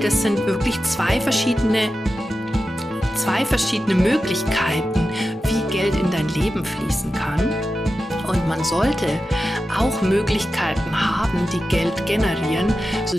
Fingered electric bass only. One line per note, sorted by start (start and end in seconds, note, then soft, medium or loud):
0.00 0.25 A2 medium
0.38 0.67 A2 medium
0.73 0.93 E2 medium
0.98 1.08 A2 medium
1.09 1.49 A2 medium
1.57 2.18 A2 medium
2.30 2.60 A2 medium
2.66 2.86 E2 medium
2.90 3.00 A2 medium
3.03 3.43 A2 loud
3.51 4.11 A2 medium
4.23 4.53 A2 medium
4.60 4.80 E2 medium
4.83 4.94 A2 medium
4.96 5.36 A2 medium
5.44 6.04 D2 medium
6.18 6.48 D2 medium
6.54 6.74 A1 medium
6.78 6.88 D2 medium
6.90 7.30 B1 medium
7.37 7.98 A1 medium
8.10 8.40 A1 medium
8.46 8.66 E2 medium
8.71 8.81 A1 medium
8.83 9.23 A1 medium
9.31 9.91 A1 medium
10.03 10.34 A1 medium
10.40 10.60 E2 medium
10.64 10.74 A1 medium
10.77 11.17 A1 medium
11.24 11.84 A1 medium
11.96 12.27 A1 medium
12.33 12.53 E2 medium
12.56 12.67 A1 medium
12.69 13.09 A1 medium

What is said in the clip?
das sind wirklich zwei verschiedene zwei verschiedene Möglichkeiten, wie Geld in dein Leben fließen kann. Und man sollte auch Möglichkeiten haben, die Geld generieren, so